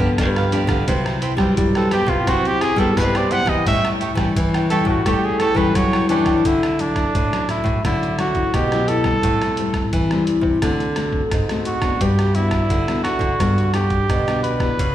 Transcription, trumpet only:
0, 0, Header, 1, 2, 480
1, 0, Start_track
1, 0, Key_signature, 2, "major"
1, 0, Tempo, 695249
1, 612, Time_signature, 4, 2, 24, 8
1, 10321, End_track
2, 0, Start_track
2, 0, Title_t, "Trumpet"
2, 0, Program_c, 0, 56
2, 1222, Note_on_c, 0, 69, 85
2, 1330, Note_on_c, 0, 67, 98
2, 1340, Note_off_c, 0, 69, 0
2, 1446, Note_on_c, 0, 65, 84
2, 1456, Note_off_c, 0, 67, 0
2, 1578, Note_on_c, 0, 66, 88
2, 1588, Note_off_c, 0, 65, 0
2, 1706, Note_on_c, 0, 67, 94
2, 1716, Note_off_c, 0, 66, 0
2, 1808, Note_on_c, 0, 68, 97
2, 1818, Note_off_c, 0, 67, 0
2, 1926, Note_on_c, 0, 69, 87
2, 1937, Note_off_c, 0, 68, 0
2, 2053, Note_on_c, 0, 71, 92
2, 2064, Note_off_c, 0, 69, 0
2, 2188, Note_on_c, 0, 74, 89
2, 2198, Note_off_c, 0, 71, 0
2, 2293, Note_on_c, 0, 78, 106
2, 2304, Note_off_c, 0, 74, 0
2, 2411, Note_on_c, 0, 75, 94
2, 2422, Note_off_c, 0, 78, 0
2, 2532, Note_off_c, 0, 75, 0
2, 2541, Note_on_c, 0, 76, 111
2, 2683, Note_off_c, 0, 76, 0
2, 3246, Note_on_c, 0, 69, 95
2, 3367, Note_on_c, 0, 66, 81
2, 3378, Note_off_c, 0, 69, 0
2, 3497, Note_on_c, 0, 67, 87
2, 3507, Note_off_c, 0, 66, 0
2, 3624, Note_on_c, 0, 68, 91
2, 3635, Note_off_c, 0, 67, 0
2, 3726, Note_on_c, 0, 69, 102
2, 3736, Note_off_c, 0, 68, 0
2, 3847, Note_on_c, 0, 71, 93
2, 3857, Note_off_c, 0, 69, 0
2, 3976, Note_on_c, 0, 73, 84
2, 3986, Note_off_c, 0, 71, 0
2, 4210, Note_off_c, 0, 73, 0
2, 4215, Note_on_c, 0, 62, 78
2, 4466, Note_on_c, 0, 64, 79
2, 4477, Note_off_c, 0, 62, 0
2, 4700, Note_on_c, 0, 62, 79
2, 4711, Note_off_c, 0, 64, 0
2, 5177, Note_off_c, 0, 62, 0
2, 5181, Note_on_c, 0, 64, 77
2, 5401, Note_off_c, 0, 64, 0
2, 5425, Note_on_c, 0, 64, 83
2, 5643, Note_off_c, 0, 64, 0
2, 5658, Note_on_c, 0, 66, 86
2, 5902, Note_on_c, 0, 67, 93
2, 5912, Note_off_c, 0, 66, 0
2, 6134, Note_on_c, 0, 69, 94
2, 6145, Note_off_c, 0, 67, 0
2, 6854, Note_off_c, 0, 69, 0
2, 8053, Note_on_c, 0, 66, 74
2, 8299, Note_on_c, 0, 67, 84
2, 8309, Note_off_c, 0, 66, 0
2, 8529, Note_on_c, 0, 64, 81
2, 8539, Note_off_c, 0, 67, 0
2, 8998, Note_off_c, 0, 64, 0
2, 9002, Note_on_c, 0, 66, 83
2, 9459, Note_off_c, 0, 66, 0
2, 9488, Note_on_c, 0, 67, 86
2, 9942, Note_off_c, 0, 67, 0
2, 9966, Note_on_c, 0, 71, 85
2, 10321, Note_off_c, 0, 71, 0
2, 10321, End_track
0, 0, End_of_file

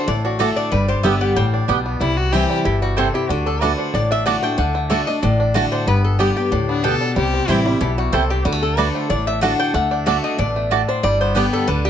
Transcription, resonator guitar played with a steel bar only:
0, 0, Header, 1, 2, 480
1, 0, Start_track
1, 0, Tempo, 322234
1, 1074, Time_signature, 4, 2, 24, 8
1, 17711, End_track
2, 0, Start_track
2, 0, Title_t, "Resonator guitar played with a steel bar"
2, 0, Program_c, 0, 25
2, 116, Note_on_c, 0, 74, 92
2, 361, Note_off_c, 0, 74, 0
2, 368, Note_on_c, 0, 66, 71
2, 587, Note_off_c, 0, 66, 0
2, 594, Note_on_c, 0, 69, 79
2, 839, Note_on_c, 0, 74, 102
2, 840, Note_off_c, 0, 69, 0
2, 1063, Note_off_c, 0, 74, 0
2, 1068, Note_on_c, 0, 71, 82
2, 1310, Note_off_c, 0, 71, 0
2, 1316, Note_on_c, 0, 72, 93
2, 1540, Note_on_c, 0, 76, 85
2, 1541, Note_off_c, 0, 72, 0
2, 1792, Note_off_c, 0, 76, 0
2, 1801, Note_on_c, 0, 78, 93
2, 2023, Note_off_c, 0, 78, 0
2, 2030, Note_on_c, 0, 79, 90
2, 2511, Note_off_c, 0, 79, 0
2, 3955, Note_on_c, 0, 67, 75
2, 4197, Note_off_c, 0, 67, 0
2, 4203, Note_on_c, 0, 66, 81
2, 4423, Note_off_c, 0, 66, 0
2, 4433, Note_on_c, 0, 69, 82
2, 4677, Note_off_c, 0, 69, 0
2, 4689, Note_on_c, 0, 67, 86
2, 4910, Note_off_c, 0, 67, 0
2, 4910, Note_on_c, 0, 66, 74
2, 5156, Note_off_c, 0, 66, 0
2, 5163, Note_on_c, 0, 69, 87
2, 5391, Note_off_c, 0, 69, 0
2, 5391, Note_on_c, 0, 71, 84
2, 5643, Note_off_c, 0, 71, 0
2, 5643, Note_on_c, 0, 72, 84
2, 5863, Note_off_c, 0, 72, 0
2, 5875, Note_on_c, 0, 74, 77
2, 6118, Note_off_c, 0, 74, 0
2, 6132, Note_on_c, 0, 76, 108
2, 6346, Note_off_c, 0, 76, 0
2, 6352, Note_on_c, 0, 78, 94
2, 6596, Note_off_c, 0, 78, 0
2, 6604, Note_on_c, 0, 79, 95
2, 6823, Note_off_c, 0, 79, 0
2, 6832, Note_on_c, 0, 78, 74
2, 7074, Note_off_c, 0, 78, 0
2, 7074, Note_on_c, 0, 79, 112
2, 7298, Note_off_c, 0, 79, 0
2, 7304, Note_on_c, 0, 76, 79
2, 7545, Note_off_c, 0, 76, 0
2, 7551, Note_on_c, 0, 75, 89
2, 7776, Note_off_c, 0, 75, 0
2, 7782, Note_on_c, 0, 74, 81
2, 8467, Note_off_c, 0, 74, 0
2, 8517, Note_on_c, 0, 72, 81
2, 8740, Note_off_c, 0, 72, 0
2, 8754, Note_on_c, 0, 71, 82
2, 8997, Note_off_c, 0, 71, 0
2, 9004, Note_on_c, 0, 69, 76
2, 9223, Note_off_c, 0, 69, 0
2, 9234, Note_on_c, 0, 67, 83
2, 9465, Note_off_c, 0, 67, 0
2, 9483, Note_on_c, 0, 67, 73
2, 10610, Note_off_c, 0, 67, 0
2, 11633, Note_on_c, 0, 67, 82
2, 11878, Note_off_c, 0, 67, 0
2, 11886, Note_on_c, 0, 66, 86
2, 12105, Note_off_c, 0, 66, 0
2, 12120, Note_on_c, 0, 69, 84
2, 12361, Note_off_c, 0, 69, 0
2, 12370, Note_on_c, 0, 67, 81
2, 12592, Note_off_c, 0, 67, 0
2, 12592, Note_on_c, 0, 66, 68
2, 12838, Note_off_c, 0, 66, 0
2, 12848, Note_on_c, 0, 69, 85
2, 13078, Note_off_c, 0, 69, 0
2, 13078, Note_on_c, 0, 71, 82
2, 13328, Note_off_c, 0, 71, 0
2, 13328, Note_on_c, 0, 72, 87
2, 13544, Note_off_c, 0, 72, 0
2, 13550, Note_on_c, 0, 74, 82
2, 13797, Note_off_c, 0, 74, 0
2, 13809, Note_on_c, 0, 76, 103
2, 14028, Note_off_c, 0, 76, 0
2, 14039, Note_on_c, 0, 78, 85
2, 14282, Note_off_c, 0, 78, 0
2, 14292, Note_on_c, 0, 79, 101
2, 14509, Note_off_c, 0, 79, 0
2, 14517, Note_on_c, 0, 78, 88
2, 14772, Note_off_c, 0, 78, 0
2, 14772, Note_on_c, 0, 79, 111
2, 14990, Note_off_c, 0, 79, 0
2, 14994, Note_on_c, 0, 76, 78
2, 15240, Note_off_c, 0, 76, 0
2, 15250, Note_on_c, 0, 75, 85
2, 15469, Note_off_c, 0, 75, 0
2, 15476, Note_on_c, 0, 74, 88
2, 16158, Note_off_c, 0, 74, 0
2, 16216, Note_on_c, 0, 72, 81
2, 16433, Note_off_c, 0, 72, 0
2, 16437, Note_on_c, 0, 74, 104
2, 16683, Note_off_c, 0, 74, 0
2, 16695, Note_on_c, 0, 72, 99
2, 16913, Note_off_c, 0, 72, 0
2, 16928, Note_on_c, 0, 71, 81
2, 17169, Note_off_c, 0, 71, 0
2, 17180, Note_on_c, 0, 69, 96
2, 17394, Note_on_c, 0, 71, 97
2, 17396, Note_off_c, 0, 69, 0
2, 17642, Note_off_c, 0, 71, 0
2, 17651, Note_on_c, 0, 67, 110
2, 17711, Note_off_c, 0, 67, 0
2, 17711, End_track
0, 0, End_of_file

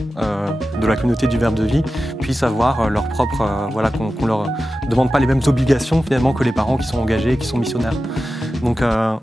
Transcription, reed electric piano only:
0, 0, Header, 1, 2, 480
1, 0, Start_track
1, 0, Key_signature, -6, "minor"
1, 0, Tempo, 496278
1, 1909, Time_signature, 4, 2, 24, 8
1, 8655, End_track
2, 0, Start_track
2, 0, Title_t, "Reed electric piano"
2, 0, Program_c, 0, 4
2, 483, Note_on_c, 0, 75, 86
2, 589, Note_on_c, 0, 73, 81
2, 592, Note_off_c, 0, 75, 0
2, 699, Note_off_c, 0, 73, 0
2, 699, Note_on_c, 0, 54, 53
2, 705, Note_on_c, 0, 61, 50
2, 707, Note_on_c, 0, 65, 62
2, 721, Note_on_c, 0, 75, 97
2, 831, Note_off_c, 0, 75, 0
2, 846, Note_on_c, 0, 75, 76
2, 948, Note_off_c, 0, 75, 0
2, 965, Note_on_c, 0, 73, 68
2, 1026, Note_off_c, 0, 54, 0
2, 1029, Note_off_c, 0, 61, 0
2, 1030, Note_off_c, 0, 65, 0
2, 1073, Note_off_c, 0, 73, 0
2, 1084, Note_on_c, 0, 75, 78
2, 1187, Note_off_c, 0, 75, 0
2, 1200, Note_on_c, 0, 70, 80
2, 1206, Note_on_c, 0, 75, 91
2, 1913, Note_on_c, 0, 54, 53
2, 1917, Note_on_c, 0, 65, 58
2, 1919, Note_on_c, 0, 61, 49
2, 2116, Note_off_c, 0, 70, 0
2, 2129, Note_off_c, 0, 75, 0
2, 2233, Note_off_c, 0, 54, 0
2, 2235, Note_off_c, 0, 65, 0
2, 2237, Note_off_c, 0, 61, 0
2, 2409, Note_on_c, 0, 78, 89
2, 2632, Note_off_c, 0, 78, 0
2, 2656, Note_on_c, 0, 80, 84
2, 2861, Note_on_c, 0, 54, 44
2, 2867, Note_on_c, 0, 61, 42
2, 2874, Note_on_c, 0, 65, 49
2, 2876, Note_off_c, 0, 80, 0
2, 2882, Note_on_c, 0, 78, 71
2, 2991, Note_off_c, 0, 78, 0
2, 3007, Note_on_c, 0, 80, 86
2, 3080, Note_off_c, 0, 54, 0
2, 3081, Note_on_c, 0, 81, 71
2, 3084, Note_off_c, 0, 61, 0
2, 3088, Note_off_c, 0, 65, 0
2, 3108, Note_off_c, 0, 80, 0
2, 3110, Note_off_c, 0, 81, 0
2, 3127, Note_on_c, 0, 82, 95
2, 3351, Note_off_c, 0, 82, 0
2, 3364, Note_on_c, 0, 78, 78
2, 3817, Note_on_c, 0, 54, 50
2, 3821, Note_off_c, 0, 78, 0
2, 3824, Note_on_c, 0, 61, 51
2, 3826, Note_on_c, 0, 65, 54
2, 4327, Note_on_c, 0, 78, 83
2, 4505, Note_off_c, 0, 54, 0
2, 4509, Note_off_c, 0, 61, 0
2, 4510, Note_off_c, 0, 65, 0
2, 4550, Note_off_c, 0, 78, 0
2, 4575, Note_on_c, 0, 80, 82
2, 4794, Note_off_c, 0, 80, 0
2, 4821, Note_on_c, 0, 78, 75
2, 4920, Note_off_c, 0, 78, 0
2, 4937, Note_on_c, 0, 80, 82
2, 5003, Note_on_c, 0, 81, 60
2, 5032, Note_off_c, 0, 81, 0
2, 5033, Note_off_c, 0, 80, 0
2, 5052, Note_on_c, 0, 82, 83
2, 5272, Note_off_c, 0, 82, 0
2, 5285, Note_on_c, 0, 75, 85
2, 5741, Note_off_c, 0, 75, 0
2, 5979, Note_on_c, 0, 54, 56
2, 5986, Note_on_c, 0, 61, 49
2, 5989, Note_on_c, 0, 65, 60
2, 6080, Note_on_c, 0, 82, 85
2, 6228, Note_off_c, 0, 82, 0
2, 6251, Note_on_c, 0, 81, 77
2, 6304, Note_off_c, 0, 54, 0
2, 6307, Note_off_c, 0, 61, 0
2, 6309, Note_off_c, 0, 65, 0
2, 6393, Note_off_c, 0, 81, 0
2, 6397, Note_on_c, 0, 80, 73
2, 6546, Note_off_c, 0, 80, 0
2, 6570, Note_on_c, 0, 78, 85
2, 6713, Note_off_c, 0, 78, 0
2, 6732, Note_on_c, 0, 75, 79
2, 6874, Note_off_c, 0, 75, 0
2, 6892, Note_on_c, 0, 73, 82
2, 7033, Note_off_c, 0, 73, 0
2, 7043, Note_on_c, 0, 70, 79
2, 7189, Note_off_c, 0, 70, 0
2, 7199, Note_on_c, 0, 68, 77
2, 7347, Note_off_c, 0, 68, 0
2, 7377, Note_on_c, 0, 66, 75
2, 7516, Note_off_c, 0, 66, 0
2, 7526, Note_on_c, 0, 63, 78
2, 7665, Note_on_c, 0, 54, 49
2, 7670, Note_off_c, 0, 63, 0
2, 7670, Note_on_c, 0, 61, 47
2, 7675, Note_on_c, 0, 65, 58
2, 7689, Note_off_c, 0, 61, 0
2, 7690, Note_on_c, 0, 61, 78
2, 7831, Note_on_c, 0, 58, 76
2, 7832, Note_off_c, 0, 61, 0
2, 7832, Note_on_c, 0, 63, 89
2, 8274, Note_off_c, 0, 58, 0
2, 8294, Note_off_c, 0, 63, 0
2, 8348, Note_off_c, 0, 54, 0
2, 8354, Note_off_c, 0, 65, 0
2, 8655, End_track
0, 0, End_of_file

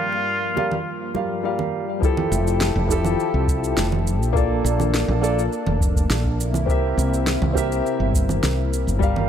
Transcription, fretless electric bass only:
0, 0, Header, 1, 2, 480
1, 0, Start_track
1, 0, Key_signature, -1, "major"
1, 0, Tempo, 582524
1, 1668, Time_signature, 4, 2, 24, 8
1, 7649, End_track
2, 0, Start_track
2, 0, Title_t, "Fretless electric bass"
2, 0, Program_c, 0, 35
2, 1908, Note_on_c, 0, 29, 97
2, 2233, Note_off_c, 0, 29, 0
2, 2270, Note_on_c, 0, 29, 102
2, 2591, Note_off_c, 0, 29, 0
2, 2752, Note_on_c, 0, 36, 91
2, 3071, Note_off_c, 0, 36, 0
2, 3106, Note_on_c, 0, 29, 95
2, 3469, Note_off_c, 0, 29, 0
2, 3469, Note_on_c, 0, 34, 86
2, 3790, Note_off_c, 0, 34, 0
2, 3827, Note_on_c, 0, 34, 99
2, 4152, Note_off_c, 0, 34, 0
2, 4188, Note_on_c, 0, 34, 106
2, 4510, Note_off_c, 0, 34, 0
2, 4671, Note_on_c, 0, 29, 92
2, 4991, Note_off_c, 0, 29, 0
2, 5028, Note_on_c, 0, 34, 91
2, 5393, Note_off_c, 0, 34, 0
2, 5393, Note_on_c, 0, 36, 87
2, 5712, Note_off_c, 0, 36, 0
2, 5747, Note_on_c, 0, 36, 97
2, 6072, Note_off_c, 0, 36, 0
2, 6111, Note_on_c, 0, 36, 103
2, 6431, Note_off_c, 0, 36, 0
2, 6591, Note_on_c, 0, 31, 94
2, 6911, Note_off_c, 0, 31, 0
2, 6949, Note_on_c, 0, 36, 89
2, 7310, Note_on_c, 0, 31, 87
2, 7322, Note_off_c, 0, 36, 0
2, 7630, Note_off_c, 0, 31, 0
2, 7649, End_track
0, 0, End_of_file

